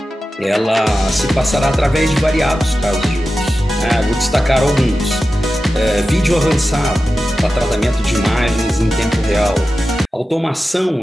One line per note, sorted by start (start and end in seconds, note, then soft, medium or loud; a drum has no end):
0.11 0.21 E4 medium
0.22 0.29 E5 medium
0.32 0.43 E5 loud
0.43 0.51 C#4 medium
0.54 0.62 E4 medium
0.54 clap medium
0.65 0.73 G#5 medium
0.76 0.84 G#4 medium
0.76 clap loud
0.87 7.79 G#3 medium
0.87 0.91 D#4 medium
0.87 7.79 D#4 medium
0.87 7.79 F#4 medium
0.87 1.14 G#4 medium
0.87 1.14 B4 loud
0.87 7.79 B4 loud
0.87 7.78 A#5 medium
0.87 kick loud
0.87 closed hi-hat medium
0.87 crash loud
0.87 ride medium
0.87 impact medium
0.87 shaker soft
0.98 1.08 B3 medium
0.98 closed hi-hat medium
0.98 shaker soft
1.08 1.27 G#1 medium
1.08 1.16 G#3 loud
1.08 open hi-hat loud
1.19 1.30 F#3 medium
1.19 1.55 G#4 medium
1.19 1.55 B4 loud
1.19 closed hi-hat medium
1.19 shaker medium
1.30 1.41 D#4 medium
1.30 kick loud
1.30 snare loud
1.30 closed hi-hat medium
1.30 ride medium
1.30 shaker soft
1.41 1.51 G#3 medium
1.41 closed hi-hat medium
1.41 shaker soft
1.52 1.70 G#1 medium
1.52 1.60 G#3 loud
1.52 open hi-hat medium
1.63 1.67 F#3 medium
1.63 1.90 B4 medium
1.63 1.90 D#5 medium
1.63 closed hi-hat medium
1.63 shaker medium
1.74 1.78 D#4 medium
1.74 kick loud
1.74 closed hi-hat medium
1.74 ride medium
1.74 shaker soft
1.85 1.94 G#2 medium
1.85 1.95 B3 medium
1.85 closed hi-hat medium
1.85 shaker soft
1.95 2.14 G#1 medium
1.95 2.06 G#3 medium
1.95 2.22 A#4 medium
1.95 2.22 C#5 loud
1.95 open hi-hat loud
2.06 2.17 F#3 medium
2.06 closed hi-hat medium
2.06 shaker medium
2.17 2.28 D#4 medium
2.17 kick loud
2.17 snare loud
2.17 closed hi-hat medium
2.17 ride medium
2.17 shaker soft
2.28 2.36 B3 loud
2.28 2.55 B4 medium
2.28 2.55 D#5 loud
2.28 closed hi-hat medium
2.28 shaker soft
2.39 2.57 G#1 loud
2.39 open hi-hat medium
2.50 2.54 G#3 medium
2.50 closed hi-hat medium
2.50 shaker medium
2.61 2.65 D#4 medium
2.61 2.88 D#5 medium
2.61 2.88 F#5 loud
2.61 kick loud
2.61 closed hi-hat medium
2.61 ride medium
2.61 shaker soft
2.72 2.82 B3 medium
2.72 closed hi-hat medium
2.72 shaker soft
2.82 3.01 G#1 medium
2.82 2.90 G#3 loud
2.82 open hi-hat loud
2.93 3.04 F#3 medium
2.93 3.29 D#5 medium
2.93 3.29 F#5 loud
2.93 closed hi-hat medium
2.93 shaker medium
3.04 3.15 D#4 medium
3.04 kick loud
3.04 snare loud
3.04 closed hi-hat medium
3.04 ride medium
3.04 shaker soft
3.15 3.25 G#3 medium
3.15 closed hi-hat medium
3.15 shaker soft
3.26 3.44 G#1 medium
3.26 3.34 G#3 loud
3.26 open hi-hat loud
3.37 3.41 F#3 medium
3.37 3.64 F#5 medium
3.37 3.64 A#5 loud
3.37 closed hi-hat medium
3.37 shaker medium
3.48 3.52 D#4 medium
3.48 kick loud
3.48 closed hi-hat medium
3.48 ride medium
3.48 shaker medium
3.59 3.68 G#2 medium
3.59 3.69 B3 medium
3.59 closed hi-hat medium
3.59 shaker soft
3.69 3.88 G#1 medium
3.69 3.80 G#3 medium
3.69 3.96 B4 medium
3.69 3.96 G#5 loud
3.69 open hi-hat loud
3.80 3.91 F#3 medium
3.80 closed hi-hat medium
3.80 shaker medium
3.91 4.01 D#4 medium
3.91 kick loud
3.91 snare loud
3.91 closed hi-hat medium
3.91 ride medium
3.91 shaker soft
4.02 4.10 B3 loud
4.02 4.29 F#5 medium
4.02 4.29 A#5 medium
4.02 closed hi-hat medium
4.02 shaker soft
4.13 4.31 G#1 loud
4.13 open hi-hat medium
4.24 4.28 G#3 medium
4.24 closed hi-hat medium
4.24 shaker medium
4.35 4.39 D#4 medium
4.35 4.62 B4 medium
4.35 4.62 D#5 loud
4.35 kick loud
4.35 closed hi-hat medium
4.35 ride medium
4.35 shaker soft
4.46 4.56 B3 medium
4.46 closed hi-hat medium
4.46 shaker soft
4.56 4.75 G#1 medium
4.56 4.64 G#3 medium
4.56 open hi-hat loud
4.67 4.78 F#3 medium
4.67 5.03 B4 medium
4.67 5.03 D#5 loud
4.67 closed hi-hat medium
4.67 shaker medium
4.78 4.88 D#4 medium
4.78 kick loud
4.78 snare loud
4.78 closed hi-hat medium
4.78 ride medium
4.78 shaker medium
4.89 4.99 G#3 medium
4.89 closed hi-hat medium
4.89 shaker soft
5.00 5.18 G#1 loud
5.00 5.07 G#3 loud
5.00 open hi-hat loud
5.11 5.15 F#3 medium
5.11 5.38 D#5 medium
5.11 5.38 F#5 loud
5.11 closed hi-hat medium
5.11 shaker medium
5.22 5.26 D#4 medium
5.22 kick loud
5.22 closed hi-hat medium
5.22 ride medium
5.22 shaker medium
5.32 5.42 G#2 medium
5.32 5.43 B3 medium
5.32 closed hi-hat medium
5.32 shaker soft
5.43 5.62 G#1 medium
5.43 5.54 G#3 medium
5.43 5.70 B4 medium
5.43 5.70 D#5 loud
5.43 open hi-hat loud
5.54 5.65 F#3 medium
5.54 closed hi-hat medium
5.54 shaker medium
5.65 5.75 D#4 medium
5.65 kick loud
5.65 snare loud
5.65 closed hi-hat medium
5.65 ride medium
5.65 shaker soft
5.76 5.83 B3 loud
5.76 6.03 D#5 medium
5.76 6.03 F#5 loud
5.76 closed hi-hat medium
5.76 shaker soft
5.87 6.05 G#1 loud
5.87 open hi-hat medium
5.98 6.02 G#3 medium
5.98 closed hi-hat medium
5.98 shaker medium
6.08 6.13 D#4 medium
6.08 6.35 B4 medium
6.08 6.35 D#5 loud
6.08 kick loud
6.08 closed hi-hat medium
6.08 ride medium
6.08 shaker medium
6.19 6.30 B3 medium
6.19 closed hi-hat medium
6.19 shaker soft
6.30 6.49 G#1 medium
6.30 6.38 G#3 loud
6.30 open hi-hat loud
6.41 6.51 F#3 medium
6.41 6.77 B4 medium
6.41 6.77 D#5 loud
6.41 closed hi-hat medium
6.41 shaker medium
6.52 6.62 D#4 medium
6.52 kick loud
6.52 snare loud
6.52 closed hi-hat medium
6.52 ride medium
6.52 shaker medium
6.63 6.72 G#3 medium
6.63 closed hi-hat medium
6.63 shaker soft
6.74 6.92 G#1 loud
6.74 6.81 G#3 loud
6.74 open hi-hat loud
6.85 6.89 F#3 medium
6.85 7.11 D#5 medium
6.85 7.11 F#5 loud
6.85 closed hi-hat medium
6.85 shaker medium
6.95 7.00 D#4 medium
6.95 kick loud
6.95 closed hi-hat medium
6.95 ride medium
6.95 shaker medium
7.06 7.15 G#2 medium
7.06 7.17 B3 medium
7.06 closed hi-hat medium
7.06 shaker soft
7.17 7.35 F#1 loud
7.17 7.27 G#3 medium
7.17 7.44 B4 medium
7.17 7.44 D#5 loud
7.17 open hi-hat loud
7.28 7.38 F#3 medium
7.28 closed hi-hat medium
7.28 shaker medium
7.39 7.49 D#4 medium
7.39 kick loud
7.39 snare loud
7.39 closed hi-hat medium
7.39 ride medium
7.39 shaker medium
7.50 7.57 B3 loud
7.50 7.77 G#4 medium
7.50 7.77 B4 medium
7.50 closed hi-hat medium
7.50 shaker soft
7.61 7.79 G#1 loud
7.61 open hi-hat medium
7.72 7.76 G#3 medium
7.72 closed hi-hat medium
7.72 shaker medium
7.82 10.05 A#3 medium
7.82 10.05 C#4 medium
7.82 10.05 E4 loud
7.82 7.87 A#4 medium
7.82 8.09 C#5 medium
7.82 8.09 E5 loud
7.82 kick loud
7.82 closed hi-hat medium
7.82 ride medium
7.82 shaker medium
7.93 8.04 E4 medium
7.93 closed hi-hat medium
7.93 shaker soft
8.04 8.22 A#1 loud
8.04 8.12 C#4 loud
8.04 open hi-hat loud
8.15 8.25 A#3 medium
8.15 8.51 C#5 medium
8.15 8.51 E5 loud
8.15 closed hi-hat medium
8.15 shaker medium
8.26 8.36 A#4 medium
8.26 kick loud
8.26 snare loud
8.26 closed hi-hat medium
8.26 ride medium
8.26 shaker medium
8.37 8.46 C#4 medium
8.37 closed hi-hat medium
8.37 shaker soft
8.48 8.66 A#1 medium
8.48 8.55 C#4 loud
8.48 open hi-hat medium
8.59 8.63 A#3 medium
8.59 8.85 E5 medium
8.59 8.85 G#5 loud
8.59 closed hi-hat medium
8.59 shaker medium
8.69 8.74 A#4 medium
8.69 kick loud
8.69 closed hi-hat medium
8.69 ride medium
8.69 shaker medium
8.80 8.89 A#2 medium
8.80 8.91 E4 medium
8.80 closed hi-hat medium
8.80 shaker soft
8.91 9.09 A#1 medium
8.91 9.01 C#4 medium
8.91 9.18 A#4 medium
8.91 9.18 F#5 loud
8.91 open hi-hat loud
9.02 9.12 A#3 medium
9.02 closed hi-hat medium
9.02 shaker medium
9.13 9.23 A#4 medium
9.13 kick loud
9.13 snare loud
9.13 closed hi-hat medium
9.13 ride medium
9.13 shaker medium
9.24 9.31 E4 loud
9.24 9.51 E5 medium
9.24 9.51 G#5 loud
9.24 closed hi-hat medium
9.24 shaker soft
9.35 9.53 A#1 loud
9.35 open hi-hat medium
9.45 9.50 C#4 medium
9.45 closed hi-hat medium
9.45 shaker medium
9.56 9.61 A#4 medium
9.56 9.83 A#4 medium
9.56 9.83 F#5 loud
9.56 kick loud
9.56 closed hi-hat medium
9.56 ride medium
9.56 shaker medium
9.67 9.78 E4 medium
9.67 closed hi-hat medium
9.67 shaker soft
9.78 9.96 A#1 medium
9.78 9.86 C#4 loud
9.78 open hi-hat loud
9.89 9.99 A#3 medium
9.89 10.05 A#4 medium
9.89 10.05 F#5 loud
9.89 closed hi-hat medium
9.89 shaker medium
10.00 10.05 A#4 medium
10.00 kick loud
10.00 snare loud
10.00 closed hi-hat medium
10.00 ride medium
10.00 shaker medium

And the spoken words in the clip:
ela se passará através de variados casos de uso. Né? Vou destacar alguns. É, vídeo avançado para tratamento de imagens em tempo real, automação